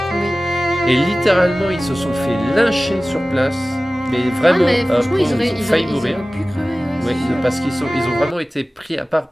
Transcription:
Already playing: F2 C3 F3 G4 F5
0.11 F4 G#4
0.33 C5
0.54 F5
0.76 C5
0.96 G#4
1.17 C3
1.37 A#1 D#4
1.57 F2
1.79 C#4 G#4
2.00 C#5
2.20 F5
2.42 C#5
2.63 G#4
2.85 F2
3.06 C2 C4
3.28 G2
3.49 G4
3.72 F5
3.93 C6
4.14 F5
4.36 G4
4.59 G2
4.80 C2
5.03 G2
5.25 A#3 G4
5.46 E5
5.68 C6
5.90 E5
6.11 G#3 G4
6.34 G2
6.55 F2 C4
6.78 C3
6.99 G#4
7.22 F5
7.44 C6
7.65 F5
7.86 F4 G#4
8.08 C3

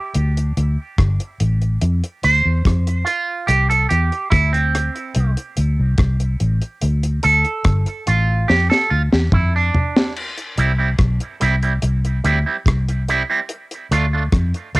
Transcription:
Already playing: G4
0.14 D2, closed hi-hat
0.37 closed hi-hat
0.57 D2, closed hi-hat
0.98 G1, kick, cross-stick, closed hi-hat
1.20 closed hi-hat
1.40 A1, closed hi-hat
1.62 closed hi-hat
1.81 F2, closed hi-hat
2.04 closed hi-hat
2.23 D2 C5, closed hi-hat
2.45 E2
2.65 F2, kick, cross-stick, closed hi-hat
2.87 closed hi-hat
3.05 F4, closed hi-hat
3.47 C2 G4, closed hi-hat
3.70 A4, closed hi-hat
3.89 E2 G4, closed hi-hat
4.12 closed hi-hat
4.30 D2 E4, kick, cross-stick, closed hi-hat
4.53 C4, closed hi-hat
4.75 cross-stick, closed hi-hat
4.95 closed hi-hat
5.14 C2, closed hi-hat
5.37 closed hi-hat
5.57 D2, closed hi-hat
5.80 C2
5.98 C2, kick, cross-stick, closed hi-hat
6.20 closed hi-hat
6.40 A1, closed hi-hat
6.62 closed hi-hat
6.82 D2, closed hi-hat
7.03 closed hi-hat
7.23 D2 A4, closed hi-hat
7.45 closed hi-hat
7.65 G1, kick, cross-stick, closed hi-hat
7.86 closed hi-hat
8.07 A1 F4, closed hi-hat
8.48 F2 G4, snare
8.70 A4, snare
8.90 D2 F4
9.13 E2, snare
9.32 F2 E4, kick, mid tom
9.56 D4
9.75 floor tom
9.97 snare
10.16 crash
10.38 closed hi-hat
10.58 C2 G3 C4 E4, closed hi-hat
10.79 G3 C4 E4
10.98 B1, kick, cross-stick, closed hi-hat
11.20 closed hi-hat
11.40 C2 G3 C4 E4, closed hi-hat
11.63 G3 C4 E4, closed hi-hat
11.82 C2, closed hi-hat
12.05 closed hi-hat
12.24 D2 G3 C4 E4, closed hi-hat
12.46 G3 C4 E4
12.66 C2, kick, cross-stick, closed hi-hat
12.88 closed hi-hat
13.08 G3 C4 E4, closed hi-hat
13.30 G3 C4 E4
13.49 closed hi-hat
13.71 closed hi-hat
13.91 D2 A3 D4 F4, closed hi-hat
14.13 A3 D4 F4
14.32 F2, kick, cross-stick, closed hi-hat
14.54 closed hi-hat
14.75 D2 A3 D4 F4, closed hi-hat

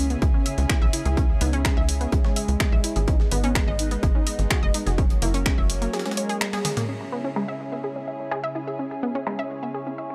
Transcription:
Already playing: C#2 C#3 C#4 E4 G#4
0.10 C#3 B3, closed hi-hat
0.22 C#2 C#3 G#4, kick, closed hi-hat
0.34 C#4
0.46 C#3 E5, closed hi-hat, open hi-hat
0.58 C#2 C#3, snare, closed hi-hat
0.70 E4 G#4, finger snap, kick, snare, closed hi-hat
0.82 B1 C#3 E5
0.93 C#3 E4, closed hi-hat, open hi-hat
1.05 C#2 E4 G#4, closed hi-hat
1.17 C#3 C#4, kick, closed hi-hat
1.29 C#3
1.41 C#2 B3 D#4, snare, closed hi-hat, open hi-hat
1.53 C#3 C#4, closed hi-hat
1.65 G#3 C#4, finger snap, kick, snare, closed hi-hat
1.77 C#2 C#3 E5
1.89 closed hi-hat, open hi-hat
2.01 C#3 B3, closed hi-hat
2.12 C#2 C#3 G#4, kick, closed hi-hat
2.24 G#3 C#4, snare
2.36 E5, closed hi-hat, open hi-hat
2.48 C#2, closed hi-hat
2.60 G#4, finger snap, kick, snare, closed hi-hat
2.72 B1 E5
2.84 E4, closed hi-hat, open hi-hat
2.96 G#1 G#4, closed hi-hat
3.07 G#3 B3 C#4 D#4, kick, closed hi-hat
3.20 G#3, snare
3.31 G#1 G#3 B3, closed hi-hat, open hi-hat
3.43 B3 C#4, closed hi-hat
3.55 G#3, finger snap, kick, snare, closed hi-hat
3.67 G#1 G#3 D#5
3.79 D#4, closed hi-hat, open hi-hat
3.91 G#3 B3, closed hi-hat
4.03 G#1 G#3 G#4, kick, closed hi-hat
4.15 C#4 D#4
4.27 G#3 D#5, closed hi-hat, open hi-hat
4.39 G#1 G#3, snare, closed hi-hat
4.50 F#4 G#4, finger snap, kick, snare, closed hi-hat
4.63 F#1 G#3 D#5
4.74 G#3 D#4, closed hi-hat, open hi-hat
4.86 F#1 F#4 G#4, snare, closed hi-hat
4.98 F#3 A#3 C#4, kick, closed hi-hat
5.10 F#3, closed hi-hat
5.22 F#1 A#3 E4, snare, open hi-hat
5.34 F#3 C#4, closed hi-hat
5.46 G#3 C#4, finger snap, kick, snare, closed hi-hat
5.58 F#1 F#3 E5
5.70 open hi-hat
5.82 F#3 A#3, closed hi-hat
5.93 F#3 G#4, snare, closed hi-hat
6.00 snare, closed hi-hat
6.05 G#3 C#4, snare, closed hi-hat
6.11 snare, closed hi-hat
6.17 C#5, closed hi-hat, open hi-hat
6.29 G#4, closed hi-hat
6.41 G#3, finger snap, snare, closed hi-hat, high tom
6.53 G#4, snare, closed hi-hat, high tom
6.65 G#4, snare, closed hi-hat, open hi-hat, mid tom
6.77 A#3, snare, closed hi-hat, mid tom
6.89 C#3 C#4 E4 G#4
7.01 finger snap, snare
7.12 B3
7.24 C#4
7.36 G#3, finger snap
7.48 E5
7.60 closed hi-hat
7.72 B3
7.84 G#4, closed hi-hat
7.96 C#4
8.08 E5, closed hi-hat
8.20 snare, closed hi-hat
8.31 G#4, finger snap
8.44 E5
8.55 E4, closed hi-hat
8.67 G#4
8.79 C#4, closed hi-hat
8.91 finger snap
9.03 B3, snare, closed hi-hat
9.15 C#4
9.27 G#3, finger snap, closed hi-hat
9.39 E5
9.51 closed hi-hat
9.63 B3, closed hi-hat
9.74 G#4, closed hi-hat
9.86 C#4, snare
9.98 E5, closed hi-hat
10.10 finger snap, closed hi-hat

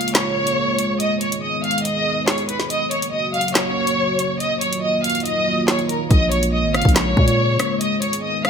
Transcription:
Already playing: C#3 G#3 A#3 F4 F5 F6
0.01 closed hi-hat
0.08 closed hi-hat
0.15 C#5 C#6, snare, clap, closed hi-hat
0.47 closed hi-hat
0.79 closed hi-hat
1.00 D#3 B3 G#4 D#5 D#6, closed hi-hat
1.21 C#5 C#6, closed hi-hat
1.32 closed hi-hat
1.42 D#5 D#6
1.64 F5 F6, closed hi-hat
1.71 closed hi-hat
1.78 closed hi-hat
1.85 D#5 D#6, closed hi-hat
2.28 C#5 C#6, snare, clap
2.38 closed hi-hat
2.49 B4 B5, closed hi-hat
2.60 snare
2.70 C#3 F#3 A#3 F#4 D#5 D#6, closed hi-hat
2.91 C#5 C#6, closed hi-hat
3.02 closed hi-hat
3.13 D#5 D#6
3.34 F5 F6, closed hi-hat
3.41 closed hi-hat
3.48 closed hi-hat
3.55 C#5 C#6, snare, clap, closed hi-hat
3.87 closed hi-hat
4.19 closed hi-hat
4.40 D#3 F#3 A#3 F4 D#5 D#6, closed hi-hat
4.61 C#5 C#6, closed hi-hat
4.73 closed hi-hat
4.83 D#5 D#6
5.04 F5 F6, closed hi-hat
5.10 closed hi-hat
5.15 closed hi-hat
5.20 closed hi-hat
5.25 D#5 D#6, closed hi-hat
5.68 C#5 C#6, snare, clap
5.79 closed hi-hat
5.89 A#4 A#5, closed hi-hat
6.11 A#1 C#3 G#3 D#5 D#6, kick, closed hi-hat
6.32 C#5 C#6, closed hi-hat
6.43 closed hi-hat
6.53 D#5 D#6
6.64 G#1
6.74 F5 F6, cross-stick, closed hi-hat
6.82 A#1, kick, closed hi-hat
6.89 closed hi-hat
6.96 C#5 C#6, snare, clap, closed hi-hat
7.17 A#2, kick
7.28 closed hi-hat
7.59 cross-stick, closed hi-hat
7.81 D#3 B3 G#4 D#5 D#6, closed hi-hat
8.02 C#5 C#6, closed hi-hat
8.13 closed hi-hat
8.23 D#5 D#6
8.45 F5 F6, cross-stick, closed hi-hat

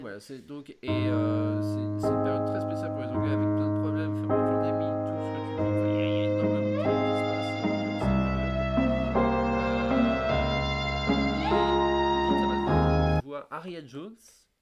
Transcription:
0.87 G#2
2.03 C4 G#4 D#5
3.14 G#2
4.29 C4 G#4 D#5
5.15 A#4
5.57 G#2 C5
6.42 G#3 D#4
6.84 C4 G#4 D#5 F5
7.63 G#3 D#4
8.00 C2 E5
8.77 A#3 C4
9.14 A#3 G4 C5
9.90 A#3 C4 E5
10.29 C#2 F5
11.08 G#3 C#4
11.50 G#3 F4 G#4 A#5
12.29 G#3 C#4
12.67 D#2 C4 D#4 G#4 G#5

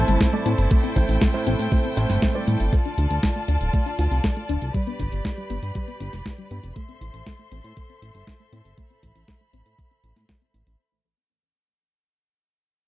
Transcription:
Already playing: A2 A3 C4 E4 A4 C5 A5
0.08 G1, closed hi-hat, high tom
0.21 A4, kick, snare, closed hi-hat
0.33 A2 A3 C4 E4 D5, closed hi-hat, high tom
0.46 A2 C4, closed hi-hat
0.58 G1, closed hi-hat
0.71 A3 G5, kick, closed hi-hat
0.84 C4, closed hi-hat
0.96 A1 A2 A3 C4 E4 C5, kick, closed hi-hat
1.09 A1, closed hi-hat
1.21 A4, kick, snare, closed hi-hat
1.34 A2 A3 C4 E4 C5, closed hi-hat
1.47 A1 C4, closed hi-hat
1.59 A2, closed hi-hat
1.72 A2 A3 C4 E4 C5, kick, closed hi-hat
1.84 C4, closed hi-hat
1.97 A1 A2 A3 C4 E4 C5 E5, closed hi-hat
2.10 G1, snare, closed hi-hat
2.22 E5, kick, snare, closed hi-hat
2.35 A2 A3 C4 E4 C5 D5, closed hi-hat, high tom
2.47 A2 E4, closed hi-hat, high tom
2.60 G1, closed hi-hat
2.72 A3 F4 D5 A5, kick, closed hi-hat
2.85 D4, closed hi-hat
2.98 D2 F4, closed hi-hat
3.10 D2, closed hi-hat
3.23 A4, kick, snare, closed hi-hat
3.36 A3, closed hi-hat
3.48 D2 D4, closed hi-hat
3.61 D1, closed hi-hat
3.73 A3, kick, closed hi-hat
3.86 D4, closed hi-hat
3.99 D2 F4, closed hi-hat
4.11 C2, closed hi-hat
4.24 A4, kick, snare, closed hi-hat
4.37 A3, closed hi-hat
4.49 D1 D4, closed hi-hat
4.62 C2, closed hi-hat
4.74 G3 G4 B4 B5, kick, closed hi-hat
4.87 B3, closed hi-hat
5.00 G1 D4, kick, closed hi-hat
5.12 G1, closed hi-hat
5.25 G4, kick, snare, closed hi-hat
5.37 G3, closed hi-hat
5.50 G1 B3, closed hi-hat
5.63 G2, closed hi-hat
5.75 G3, kick, closed hi-hat
5.88 B3, closed hi-hat
6.00 G1 D4, closed hi-hat
6.13 F1, snare, closed hi-hat
6.26 G4, kick, snare, closed hi-hat
6.38 G3, closed hi-hat
6.51 G2 B3, closed hi-hat
6.63 F1, closed hi-hat
6.76 A3 A4 C5 E5 C6, kick, closed hi-hat
6.89 C4, closed hi-hat
7.01 A1 E4, closed hi-hat
7.14 A1, closed hi-hat
7.26 A4, kick, snare, closed hi-hat
7.39 A3, closed hi-hat
7.52 A1 C4, closed hi-hat
7.64 A2, closed hi-hat
7.77 A3, kick, closed hi-hat
7.89 C4, closed hi-hat
8.02 A1 E4, closed hi-hat
8.15 G1, closed hi-hat
8.27 A4, kick, snare, closed hi-hat
8.40 A3, closed hi-hat
8.52 A2 C4, closed hi-hat
8.65 G1, closed hi-hat
8.78 A3 B5, kick, closed hi-hat
8.90 C4, closed hi-hat
9.03 A1 E4, kick, closed hi-hat
9.16 A1, closed hi-hat
9.28 A4, kick, snare, closed hi-hat
9.41 A3, closed hi-hat
9.53 A1 C4, closed hi-hat
9.66 A2, closed hi-hat
9.79 A3, kick, closed hi-hat
9.91 C4, closed hi-hat
10.04 A1 A3, closed hi-hat
10.16 A2 C4, snare, closed hi-hat
10.29 A4, kick, snare, closed hi-hat
10.42 C4, closed hi-hat
10.54 A1 C5, closed hi-hat
10.67 A1 C5, closed hi-hat

